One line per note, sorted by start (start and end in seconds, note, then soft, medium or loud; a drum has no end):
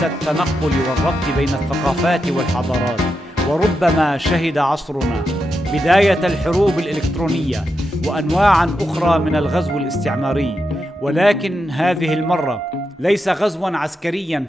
0.00 0.14 F#3 loud
0.00 0.15 F#3 medium
0.00 0.12 A#3 medium
0.00 0.12 C#4 medium
0.00 0.14 C#4 loud
0.00 0.14 D#4 loud
0.00 0.12 F#4 medium
0.10 0.25 G#3 medium
0.10 shekere soft
0.21 0.33 D#3 medium
0.21 0.48 A#3 loud
0.21 snare medium
0.21 ride bell medium
0.21 shekere medium
0.34 0.54 D#3 medium
0.34 0.50 A#3 medium
0.34 0.49 C#4 medium
0.34 snare medium
0.34 shekere soft
0.46 0.70 D#2 loud
0.46 0.65 F#3 medium
0.46 0.62 F#3 loud
0.46 0.65 C#4 medium
0.46 0.65 F4 medium
0.46 ride bell medium
0.46 claves medium
0.46 shekere loud
0.60 1.62 A#3 loud
0.60 snare soft
0.60 shekere soft
0.71 0.84 F#2 medium
0.71 0.91 C#3 medium
0.71 0.87 D#3 medium
0.71 0.88 A#3 medium
0.71 0.88 C#4 medium
0.71 0.88 F#4 medium
0.71 kick medium
0.71 snare soft
0.71 open hi-hat medium
0.71 claves medium
0.71 shekere medium
0.84 muted fingered electric bass stroke soft
0.84 ride bell medium
0.84 shekere soft
0.96 1.20 F2 medium
0.96 1.12 D#3 medium
0.96 1.17 D#3 loud
0.96 1.13 G#3 medium
0.96 1.15 G#3 medium
0.96 1.15 C4 medium
0.96 1.13 C4 medium
0.96 1.16 D#4 loud
0.96 1.13 F4 medium
0.96 kick loud
0.96 ride bell medium
0.96 shekere medium
1.10 kick medium
1.10 shekere soft
1.22 1.38 D#3 medium
1.22 1.38 G#3 medium
1.22 1.38 C4 medium
1.22 1.39 F4 medium
1.22 kick medium
1.22 snare medium
1.22 ride bell medium
1.22 claves medium
1.22 shekere medium
1.35 1.46 C2 medium
1.35 1.55 C#3 medium
1.35 kick medium
1.35 shekere soft
1.47 1.66 G#3 loud
1.47 1.66 C4 medium
1.47 1.66 D#4 loud
1.47 ride bell medium
1.47 shekere loud
1.61 1.71 D#2 loud
1.61 claves medium
1.61 shekere soft
1.72 1.88 D#3 medium
1.72 1.93 D#3 medium
1.72 1.89 G#3 medium
1.72 1.89 C4 medium
1.72 1.89 F4 medium
1.72 open hi-hat medium
1.72 shekere medium
1.86 2.09 F3 loud
1.86 kick medium
1.86 snare medium
1.86 ride bell medium
1.86 shekere soft
1.97 2.14 D#3 medium
1.97 2.18 F3 medium
1.97 2.16 G#3 loud
1.97 2.14 C4 medium
1.97 2.16 C4 loud
1.97 2.17 D#4 loud
1.97 2.14 F4 medium
1.97 muted clean electric guitar stroke medium
1.97 snare soft
1.97 ride bell medium
1.97 claves medium
1.97 shekere loud
2.12 shekere soft
2.23 2.35 F3 medium
2.23 snare medium
2.23 ride bell medium
2.23 shekere medium
2.36 2.57 D#3 medium
2.36 2.52 G#3 soft
2.36 2.51 C4 medium
2.36 2.51 F4 medium
2.36 snare medium
2.36 shekere soft
2.48 2.71 F2 loud
2.48 2.67 G#3 medium
2.48 2.67 C4 medium
2.48 2.67 D#4 loud
2.48 ride bell medium
2.48 claves medium
2.48 shekere loud
2.62 snare soft
2.62 shekere soft
2.74 2.86 G#2 medium
2.74 2.94 C#3 medium
2.74 2.90 G#3 medium
2.74 2.90 F4 medium
2.74 kick medium
2.74 ride bell medium
2.74 claves medium
2.74 shekere medium
2.87 muted fingered electric bass stroke soft
2.87 ride bell medium
2.87 shekere soft
2.98 3.09 F2 medium
2.98 3.08 C3 loud
2.98 3.08 D#3 loud
2.98 3.08 F3 loud
2.98 3.05 G#3 loud
2.98 3.08 G#3 loud
2.98 3.08 C4 loud
2.98 3.08 D#4 loud
2.98 3.08 F4 medium
2.98 kick medium
2.98 snare medium
2.98 claves loud
2.98 shekere loud
3.37 3.46 F2 medium
3.37 3.46 C3 loud
3.37 3.46 D#3 medium
3.37 3.45 F3 medium
3.37 3.45 F3 loud
3.37 3.43 G#3 loud
3.37 3.45 G#3 loud
3.37 3.45 C4 medium
3.37 3.46 C4 loud
3.37 3.46 D#4 loud
3.37 3.46 F4 loud
3.37 kick medium
3.37 snare medium
3.37 claves loud
3.37 shekere loud
3.61 3.72 F2 loud
3.61 3.71 C3 medium
3.61 3.71 D#3 loud
3.61 3.70 F3 loud
3.61 3.71 F3 loud
3.61 3.67 G#3 loud
3.61 3.70 G#3 loud
3.61 3.70 C4 loud
3.61 3.71 C4 loud
3.61 3.71 D#4 loud
3.61 3.71 F4 loud
3.61 kick medium
3.61 snare medium
3.61 claves loud
3.61 shekere loud
3.88 3.97 F2 medium
3.88 3.96 C3 medium
3.88 3.96 D#3 medium
3.88 3.96 F3 loud
3.88 3.96 F3 medium
3.88 3.94 G#3 loud
3.88 3.96 G#3 loud
3.88 3.96 C4 loud
3.88 3.96 C4 medium
3.88 3.97 D#4 medium
3.88 3.97 F4 medium
3.88 kick medium
3.88 snare medium
3.88 claves loud
3.88 shekere loud
4.24 4.36 F2 loud
4.24 4.34 C3 medium
4.24 4.34 D#3 loud
4.24 4.34 F3 loud
4.24 4.32 G#3 loud
4.24 4.34 G#3 loud
4.24 4.34 C4 loud
4.24 4.35 C4 loud
4.24 4.34 D#4 medium
4.24 4.35 F4 loud
4.24 kick medium
4.24 snare medium
4.24 claves loud
4.24 shekere loud
5.01 5.24 D#2 medium
5.01 5.21 C#3 medium
5.01 5.17 A#3 medium
5.01 5.17 C#4 medium
5.01 5.18 F#4 medium
5.01 5.15 A#4 medium
5.01 kick medium
5.01 closed hi-hat medium
5.01 shekere medium
5.15 5.26 G#4 medium
5.15 kick medium
5.15 shekere soft
5.26 5.39 D#2 medium
5.26 5.46 C3 medium
5.26 7.26 F3 medium
5.26 7.02 F#3 medium
5.26 7.02 C#4 soft
5.26 5.40 A#4 medium
5.26 snare medium
5.26 closed hi-hat medium
5.26 claves medium
5.26 shekere medium
5.40 5.63 D#2 medium
5.40 5.55 C#4 soft
5.40 5.55 F#4 soft
5.40 5.65 C#5 medium
5.40 closed hi-hat soft
5.40 shekere soft
5.51 closed hi-hat medium
5.51 shekere medium
5.65 6.02 F#5 medium
5.65 kick medium
5.65 snare medium
5.65 closed hi-hat soft
5.65 claves medium
5.65 shekere soft
5.77 5.93 A#3 medium
5.77 5.93 C#4 medium
5.77 5.94 F#4 medium
5.77 muted clean electric guitar stroke medium
5.77 kick medium
5.77 snare soft
5.77 open hi-hat medium
5.77 shekere medium
5.91 6.13 F#2 medium
5.91 6.10 F3 medium
5.91 shekere soft
6.02 7.01 D#5 loud
6.02 closed hi-hat medium
6.02 claves medium
6.02 shekere medium
6.16 6.36 D#3 medium
6.16 6.31 F#4 medium
6.16 muted clean electric guitar stroke soft
6.16 shekere soft
6.28 6.40 C#2 loud
6.28 snare medium
6.28 closed hi-hat medium
6.28 shekere medium
6.41 kick medium
6.41 closed hi-hat soft
6.41 shekere soft
6.53 6.69 C#2 medium
6.53 closed hi-hat medium
6.53 claves medium
6.53 shekere medium
6.66 6.86 C#3 medium
6.66 6.77 D#3 medium
6.66 6.82 C#4 soft
6.66 6.81 F#4 medium
6.66 snare medium
6.66 shekere soft
6.78 closed hi-hat soft
6.78 claves medium
6.78 shekere medium
6.91 muted fingered electric bass stroke soft
6.91 snare medium
6.91 shekere soft
7.03 7.15 C#2 loud
7.03 7.23 C#3 medium
7.03 7.37 F#3 medium
7.03 7.38 C#4 soft
7.03 7.38 F4 medium
7.03 kick medium
7.03 closed hi-hat medium
7.03 shekere medium
7.17 kick medium
7.17 closed hi-hat soft
7.17 shekere soft
7.28 7.41 C3 medium
7.28 7.48 C3 medium
7.28 snare medium
7.28 closed hi-hat soft
7.28 claves medium
7.28 shekere medium
7.42 7.87 D#2 medium
7.42 closed hi-hat soft
7.42 shekere soft
7.53 closed hi-hat medium
7.53 shekere medium
7.66 kick medium
7.66 closed hi-hat soft
7.66 claves medium
7.66 shekere soft
7.78 7.89 C#3 medium
7.78 kick medium
7.78 open hi-hat medium
7.78 shekere medium
7.92 8.03 D#2 medium
7.92 8.12 F3 medium
7.92 closed hi-hat soft
7.92 shekere soft
8.04 8.27 F#3 soft
8.04 8.27 C#4 soft
8.04 8.27 F4 medium
8.04 closed hi-hat medium
8.04 claves medium
8.04 shekere medium
8.17 8.37 D#3 medium
8.17 muted fingered electric bass stroke soft
8.17 closed hi-hat soft
8.17 shekere soft
8.29 8.52 D#2 medium
8.29 snare medium
8.29 closed hi-hat soft
8.29 shekere medium
8.42 kick medium
8.42 snare soft
8.42 shekere soft
8.54 8.77 A#1 loud
8.54 closed hi-hat medium
8.54 claves medium
8.54 shekere medium
8.68 8.87 C#3 medium
8.68 closed hi-hat soft
8.68 shekere soft
8.79 9.03 D#3 medium
8.79 closed hi-hat medium
8.79 claves medium
8.79 shekere medium
8.93 snare medium
8.93 shekere soft
9.04 9.28 F2 medium
9.04 9.24 D#3 medium
9.04 10.29 G#3 medium
9.04 10.30 C4 soft
9.04 10.30 D#4 medium
9.04 9.18 A#4 loud
9.19 9.30 G#4 medium
9.30 9.42 F2 medium
9.30 9.50 C3 medium
9.30 9.43 A#4 medium
9.30 claves medium
9.44 9.67 F2 medium
9.44 9.69 D#5 medium
9.69 10.05 F5 medium
9.69 claves medium
9.81 9.91 C#3 medium
9.94 10.17 G#2 medium
9.94 10.13 F3 medium
10.06 11.05 D#5 loud
10.06 claves medium
10.19 muted clean electric guitar stroke medium
10.31 10.44 D#2 loud
10.31 10.54 G#3 soft
10.31 10.54 C4 soft
10.31 10.54 D#4 soft
10.57 10.72 D#2 medium
10.57 claves medium
10.70 10.90 C#3 medium
10.70 10.81 F3 medium
10.82 claves medium
10.96 muted fingered electric bass stroke soft
11.07 11.27 D#3 medium
11.07 11.79 G#3 soft
11.07 11.79 C4 soft
11.07 11.80 D#4 medium
11.33 11.52 C3 medium
11.84 11.94 C#3 medium
11.96 12.16 F3 medium
12.08 12.33 F5 medium
12.22 12.41 D#3 medium
12.30 12.33 E5 medium
12.35 12.83 F5 medium
12.73 12.92 C#3 medium
13.10 muted clean electric guitar stroke medium